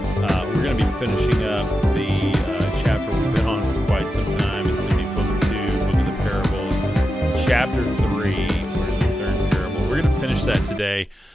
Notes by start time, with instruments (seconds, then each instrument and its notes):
Already playing: string machine G3 D5 A5 D6
0.04 analog synth bass G1, synth arpeggio sound G3, open hi-hat
0.17 analog synth bass G1, analog polysynth G2 A3 D4 G4 A4, synth arpeggio sound G4, closed hi-hat
0.29 analog synth bass G1, synth arpeggio sound G3, kick, snare, clap, closed hi-hat
0.42 analog synth lead F#4, synth arpeggio sound A4, closed hi-hat
0.55 analog synth bass D1, synth arpeggio sound G3, open hi-hat, high tom
0.68 analog synth bass G1, analog polysynth G2 A3 D4 G4 A4, synth arpeggio sound D5, open hi-hat
0.81 analog synth bass G1, synth arpeggio sound G3, analog synth lead F#4, kick, clap, closed hi-hat
0.93 synth arpeggio sound D4, closed hi-hat
1.06 analog synth bass G1, analog polysynth G2 A3 D4 G4 A4, synth arpeggio sound G3, open hi-hat
1.19 analog synth bass G1, synth arpeggio sound G4, closed hi-hat
1.32 analog synth bass G1, synth arpeggio sound G3, kick, snare, clap, closed hi-hat
1.45 analog polysynth G2 A3 D4 G4 A4, synth arpeggio sound A4, closed hi-hat
1.58 analog synth bass G1, synth arpeggio sound G3, open hi-hat
1.70 analog synth bass G1, synth arpeggio sound D5, closed hi-hat
1.83 analog synth bass C2, analog polysynth C3 C4 D4 E4 G4, synth arpeggio sound E3, analog synth lead G4, string machine E5 C6, kick, closed hi-hat
1.96 synth arpeggio sound C4, high tom
2.08 analog synth bass G1, synth arpeggio sound E3, open hi-hat
2.22 analog synth bass G1, analog polysynth C3 C4 D4 E4 G4, synth arpeggio sound D4, closed hi-hat
2.34 analog synth bass G1, synth arpeggio sound E3, kick, snare, clap, closed hi-hat
2.47 analog synth lead E4, synth arpeggio sound E4, closed hi-hat
2.60 analog synth bass G1, synth arpeggio sound E3, snare, open hi-hat, high tom
2.73 analog synth bass G1, analog polysynth C3 C4 D4 E4 G4, synth arpeggio sound G4, closed hi-hat
2.85 analog synth bass C2, synth arpeggio sound E3, analog synth lead E4, kick, clap, closed hi-hat
2.98 synth arpeggio sound C4, closed hi-hat
3.11 analog synth bass G1, analog polysynth C3 C4 D4 E4 G4, synth arpeggio sound E3, open hi-hat
3.24 analog synth bass C2, synth arpeggio sound D4, closed hi-hat
3.36 analog synth bass C2, synth arpeggio sound E3, kick, snare, clap, open hi-hat
3.49 analog polysynth C3 C4 D4 E4 G4, synth arpeggio sound E4, closed hi-hat
3.62 analog synth bass C2, synth arpeggio sound E3, open hi-hat
3.75 analog synth bass G1, synth arpeggio sound G4, closed hi-hat
3.88 analog synth bass G1, analog polysynth G2 A3 D4 G4 A4, string machine G3 D5 A5, synth arpeggio sound G3, analog synth lead A4, kick, closed hi-hat
4.00 synth arpeggio sound D4, high tom
4.14 analog synth bass G1, synth arpeggio sound G3, open hi-hat
4.27 analog synth bass G1, analog polysynth G2 A3 D4 G4 A4, synth arpeggio sound G4, closed hi-hat
4.40 analog synth bass G1, synth arpeggio sound G3, kick, snare, clap, closed hi-hat
4.52 analog synth lead F#4, synth arpeggio sound A4, closed hi-hat
4.65 analog synth bass D1, synth arpeggio sound G3, open hi-hat, high tom
4.78 analog synth bass G1, analog polysynth G2 A3 D4 G4 A4, synth arpeggio sound D5, open hi-hat
4.91 analog synth bass G1, synth arpeggio sound G3, analog synth lead F#4, kick, clap, closed hi-hat
5.03 synth arpeggio sound D4, closed hi-hat
5.17 analog synth bass G1, analog polysynth G2 A3 D4 G4 A4, synth arpeggio sound G3, open hi-hat
5.28 analog synth bass G1, synth arpeggio sound G4, closed hi-hat
5.42 analog synth bass G1, synth arpeggio sound G3, kick, snare, clap, closed hi-hat
5.55 analog polysynth G2 A3 D4 G4 A4, synth arpeggio sound A4, closed hi-hat
5.68 analog synth bass G1, synth arpeggio sound G3, open hi-hat
5.80 analog synth bass G1, synth arpeggio sound D5, closed hi-hat
5.93 analog synth bass C2, analog polysynth C3 G3 C4 D#4 G4, synth arpeggio sound G3, string machine G3 D#5 C6 D#6, analog synth lead G4, kick, closed hi-hat
6.06 synth arpeggio sound D#4, high tom
6.19 analog synth bass G1, synth arpeggio sound G3, open hi-hat
6.32 analog synth bass G1, analog polysynth C3 G3 C4 D#4 G4, synth arpeggio sound G4, closed hi-hat
6.45 analog synth bass G1, synth arpeggio sound G3, kick, snare, clap, closed hi-hat
6.57 analog synth lead D4, synth arpeggio sound C5, closed hi-hat
6.70 analog synth bass G1, synth arpeggio sound G3, snare, open hi-hat, high tom
6.83 analog synth bass G1, analog polysynth C3 G3 C4 D#4 G4, synth arpeggio sound D#5, closed hi-hat
6.95 analog synth bass C2, synth arpeggio sound G3, analog synth lead C4, kick, clap, closed hi-hat
7.09 synth arpeggio sound D#4, closed hi-hat
7.22 analog synth bass D#2, synth arpeggio sound D#5, open hi-hat
7.34 analog synth bass D#2, synth arpeggio sound G4, closed hi-hat
7.47 analog synth bass C2, analog polysynth C3 G3 C4 D#4 G4, synth arpeggio sound G4, kick, snare, clap, open hi-hat
7.60 synth arpeggio sound C4, closed hi-hat, high tom
7.73 analog synth bass C2, analog polysynth G2 G3 C4 D#4 G4, synth arpeggio sound C4, open hi-hat
7.85 analog synth bass C2, synth arpeggio sound D#4, closed hi-hat
7.98 analog synth bass G1, analog polysynth G2 A3 D4 G4 A4, synth arpeggio sound G3, analog synth lead A4, string machine D5 A5 D6, kick, closed hi-hat
8.12 synth arpeggio sound D4, high tom
8.24 analog synth bass G1, synth arpeggio sound G3, open hi-hat
8.37 analog synth bass G1, analog polysynth G2 A3 D4 G4 A4, synth arpeggio sound G4, closed hi-hat
8.50 analog synth bass G1, synth arpeggio sound G3, kick, snare, clap, closed hi-hat
8.62 analog synth lead F#4, synth arpeggio sound A4, closed hi-hat
8.75 analog synth bass D1, synth arpeggio sound G3, open hi-hat, high tom
8.88 analog synth bass G1, analog polysynth G2 A3 D4 G4 A4, synth arpeggio sound D5, open hi-hat
9.01 analog synth bass G1, synth arpeggio sound G3, analog synth lead F#4, kick, clap, closed hi-hat
9.13 synth arpeggio sound D4, closed hi-hat
9.27 analog synth bass G1, analog polysynth G2 A3 D4 G4 A4, synth arpeggio sound G3, open hi-hat
9.39 analog synth bass G1, synth arpeggio sound G4, closed hi-hat
9.52 analog synth bass G1, synth arpeggio sound G3, kick, snare, clap, closed hi-hat
9.65 analog polysynth G2 A3 D4 G4 A4, synth arpeggio sound A4, closed hi-hat
9.78 analog synth bass G1, synth arpeggio sound G3, open hi-hat
9.91 analog synth bass G1, synth arpeggio sound D5, closed hi-hat
10.04 analog synth bass C2, analog polysynth C3 C4 D4 E4 G4, synth arpeggio sound E3, analog synth lead G4, string machine E5 C6, kick, closed hi-hat
10.17 synth arpeggio sound C4, high tom
10.29 analog synth bass G1, synth arpeggio sound E3, open hi-hat
10.42 analog synth bass G1, analog polysynth C3 C4 D4 E4 G4, synth arpeggio sound D4, closed hi-hat
10.55 analog synth bass G1, synth arpeggio sound E3, kick, snare, clap, closed hi-hat
10.68 synth arpeggio sound E4, analog synth lead E4, closed hi-hat